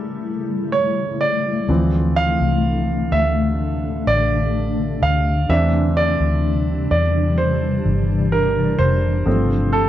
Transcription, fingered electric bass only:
1.69 D2
2.40 C2
3.12 D2
4.07 A1
5.02 D2
5.49 E2
6.20 D2
6.91 E2
7.85 G1
8.79 F1
9.26 G1

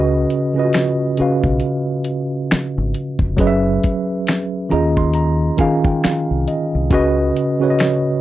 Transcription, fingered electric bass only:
Already playing: C#2
1.20 muted fingered electric bass stroke
1.45 B1
2.52 muted fingered electric bass stroke
2.78 G#1
3.20 F1
3.39 F#1
4.73 D#2
6.05 muted fingered electric bass stroke
6.31 C2
6.75 C2
6.92 C#2

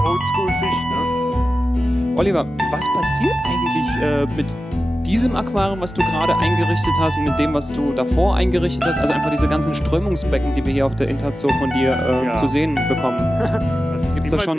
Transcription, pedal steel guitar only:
0.06 C#6
0.21 B5
0.34 A5
0.48 F#5
0.63 B5
0.78 B5
2.60 A5
2.82 B5
3.03 A5
3.24 A5
3.45 B5
3.66 A5
3.88 A5
6.00 A5
6.21 B5
6.42 A5
6.63 A5
6.84 B5
7.06 A5
7.28 E5
8.82 G5
8.97 E5
9.10 A5
9.23 E5
9.38 D5
11.49 A5
11.71 F#5
11.92 F#5
12.13 A5
12.77 F#5
12.98 E5

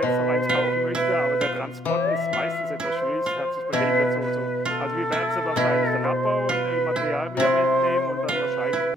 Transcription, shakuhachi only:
0.04 B4
0.95 B4
1.87 C5
2.16 E5
2.82 B4
3.00 C5
3.75 B4
4.21 B4
4.68 A4
5.58 B4
5.87 A4
6.04 C5
6.49 B4
7.38 C5
8.30 B4

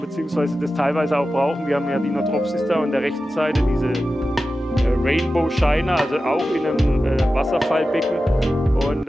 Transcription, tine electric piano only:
Already playing: F3 G3 C4
0.32 F3 A#3 D4
1.94 G3 A3 D#4
2.75 A3 C4 D4
3.53 C4 D4
3.58 F4 F#4
3.67 G4
4.72 A#3
4.76 C4
4.81 F4
4.86 G4
6.26 D#4 G4
6.40 G4 A#4
6.66 A4 C5
6.74 A#3
6.79 D4
6.83 F4
6.88 G4
7.22 D#5 G5
7.47 D5 F5
7.62 C5 D#5
7.88 A#4 D5
8.03 A4 C5
8.28 G4 A#4
8.39 A3 C4
8.44 D#4 G4

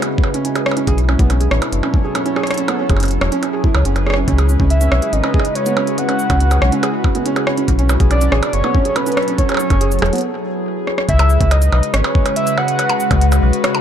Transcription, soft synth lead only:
4.70 E5
5.13 D#5
5.55 C#5
5.98 F#5
8.11 D5
8.46 D5
8.53 C#5
8.89 C#5
8.96 B4
9.38 C#5
11.09 E5
11.51 D#5
11.94 C#5
12.36 E5
12.58 F#5

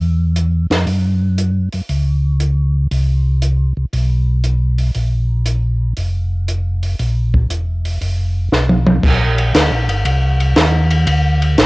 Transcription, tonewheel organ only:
Already playing: E2
0.70 F2
0.87 F#2
1.73 F#2
1.89 C#2
2.91 C2
3.77 C2
3.93 B1
4.95 A#1
5.97 F1
6.99 A#1
7.50 E1
8.01 F1
8.52 B1
9.03 A#1
9.54 D2
9.72 A#1
9.88 G1
10.05 C2
10.56 D#2
11.07 D2
11.58 A1

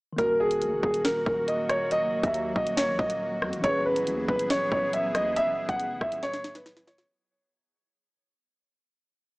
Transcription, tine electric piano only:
0.13 D#3 A#3
0.20 F#4 A#4
3.58 E3 C#4
3.66 G#4 B4

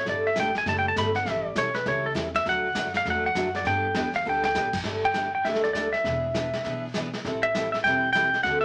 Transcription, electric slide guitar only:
0.09 D5
0.27 E5
0.40 G5
0.58 G#5
0.69 A5
0.79 G5
0.88 A5
0.98 B5
1.16 F#5
1.30 E5
1.46 D5
1.58 C#5
1.75 B4
1.88 C#5
2.06 A4
2.36 E5
2.49 F#5
2.97 F5
3.10 F#5
3.26 F#5
3.56 D5
3.67 G5
4.16 F5
4.29 G5
4.45 G5
5.05 G5
5.35 G5
5.45 E5
5.64 D5
5.73 D5
5.93 E5
7.43 E5
7.72 E5
7.84 G5
8.13 G5
8.43 F#5
8.61 E5

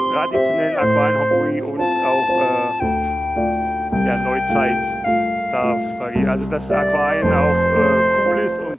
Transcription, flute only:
Already playing: C6
0.32 E5
0.79 C5
1.78 A5
2.80 G5
3.91 G5
5.04 F5
6.70 D5
7.22 C5

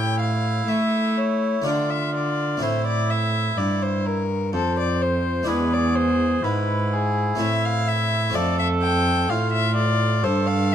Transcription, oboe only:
Already playing: E4
1.65 F4
2.62 E4
4.54 C5
5.48 G#4
6.43 E4
8.35 A4
9.30 F4
10.24 A4

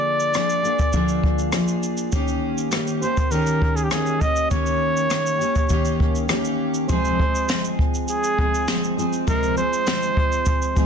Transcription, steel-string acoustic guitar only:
Already playing: D3 F3 A#3 D4 G#4
0.34 F3 A#3 D4 G#4
0.62 A#3 D4 G#4
0.93 D3 F3 A#3 D4 G#4
1.52 F3 A#3 D4 G#4
2.12 D#3 A#3 C#4 G4
2.71 D#3 A#3 C#4 G4
3.01 A#3 C#4 G4
3.30 D#3 A#3 C#4 G4
3.91 D#3 A#3 C#4 G4
4.20 A#3 C#4 G4
4.50 D#3 A#3 C#4 G4
5.10 D#3 A#3 C#4 G4
5.39 A#3 C#4 G4
5.69 D#3 A#3 C#4 G4
6.28 D#3 A#3 C#4 G4
6.88 F2 C3 F3 G#3 C4 G#4
7.19 F3 G#3 C4 G#4
7.48 F3 G#3 C4 G#4
8.38 F3 G#3 C4 G#4
8.68 F3 G#3 C4 G#4
8.97 F3 G#3 C4 G#4
9.27 F2 C3 F3 G#3 C4 G#4
9.56 F3 G#3 C4 G#4
9.86 F3 G#3
10.75 F3 G#3 C4 G#4

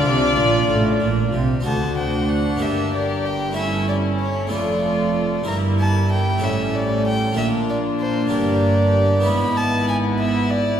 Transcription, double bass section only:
0.04 C2
0.37 A#1
0.69 A1
1.02 A#1
1.34 C2
1.66 D2
2.61 G1
4.52 F1
5.47 G1
6.42 A1
7.37 A#1
8.32 G1
9.26 G#1

